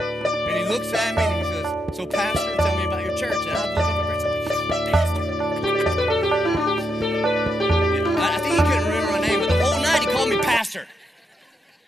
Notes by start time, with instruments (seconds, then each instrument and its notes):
Already playing: harmonium D2 A2, sitar B4
0.00 sitar D5
0.21 sitar D5, tabla te
0.34 tabla te
0.46 tabla ke
0.58 tabla te
0.70 sitar D5, tabla te
0.94 sitar E5, tabla te
1.17 sitar D5, tabla na, tabla ge
1.41 sitar D5, tabla te
1.65 tabla na
1.88 tabla ke
1.99 tabla te
2.10 sitar D5, tabla te
2.35 sitar E5, tabla ke
2.59 sitar D5, tabla na, tabla ge
3.09 sitar D5
3.30 sitar D5, tabla te
3.53 sitar E5, tabla ke
3.77 sitar D5, tabla na, tabla ge
4.02 sitar D5
4.25 sitar D5
4.47 sitar D5, tabla te
4.69 sitar E5, tabla ke
4.93 harmonium D2 A2, sitar D5, tabla na, tabla ge
5.04 sitar D5
5.16 sitar D5, tabla te
5.29 sitar D5
5.39 sitar D5, tabla na
5.52 sitar D5
5.63 sitar G4, tabla ke
5.75 sitar D5, tabla te
5.86 sitar D5, tabla tin, tabla ge
5.98 sitar B4
6.08 sitar A4, tabla na
6.23 sitar G4
6.31 sitar D5, tabla na
6.45 sitar E4
6.55 sitar D4, tabla ke
6.67 sitar G4
6.78 sitar D5, tabla te
6.89 sitar D5, tabla te
7.01 sitar A4, tabla ke
7.12 sitar D5, tabla te
7.24 sitar B4, tabla na
7.36 sitar D5
7.46 sitar D5, tabla ke
7.60 sitar G4
7.70 sitar G4, tabla na, tabla ge
7.82 sitar D5
7.92 tabla te
8.05 sitar E4
8.14 sitar D4, tabla te
8.28 sitar D5
8.37 sitar D5, tabla te
8.50 sitar E4
8.59 sitar D4, tabla na, tabla ge
8.72 sitar D5
8.82 tabla te
8.96 sitar D5
9.05 sitar D5, tabla na
9.18 sitar D5
9.28 sitar G4, tabla ke
9.38 sitar A4, tabla te
9.48 sitar B4 D5, tabla tin, tabla ge
9.60 sitar D5
9.71 sitar E5, tabla na
9.86 sitar D5
9.94 sitar D5, tabla na
10.07 sitar B4
10.16 sitar A4, tabla ke
10.31 sitar G4
10.39 sitar D5, tabla na
10.53 sitar D5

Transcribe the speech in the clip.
and he looks at me and he says, So, Pastor, tell me about your church. And I'd look over at Gretchen, I'm like, He called me Pastor. yeah, I, I think he couldn't remember my name, but the whole night he called me Pastor.